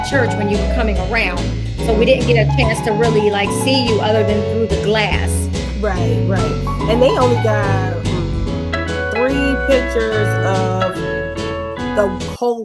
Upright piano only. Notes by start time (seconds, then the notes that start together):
0.00 F#5
0.12 F#3 G#3 C#4 G#5
0.28 F#5
0.41 G#5
0.55 E5
0.65 D#5
0.70 E5
1.22 F#3 G#3 C#4
1.78 D#3 G#3 C#4
2.49 G#5
2.63 B5
2.77 G#5
2.89 D#3 G#3 C#4 G#5
3.05 B5
3.19 G#5
3.33 G#5
3.45 F#3 B3 C#4 B5
3.61 G#5
3.74 G#5
3.88 B5
4.03 G#5
4.15 C#5 E5
5.11 F#3 G#3 C#4
5.94 F#3 B3 C#4
6.39 E6
6.67 C#6
6.79 D#3 G#3 C#4 B5
6.95 G#5
7.09 B5
7.22 G#5
7.36 F#5
7.50 C#5
7.62 D#3 G#3 C#4 B4
8.45 G#3 B3 C#4 E4 G#4
9.28 G#3 B3 C#4 E4 G#4
10.38 F#3 A3 C#4 E4 F#4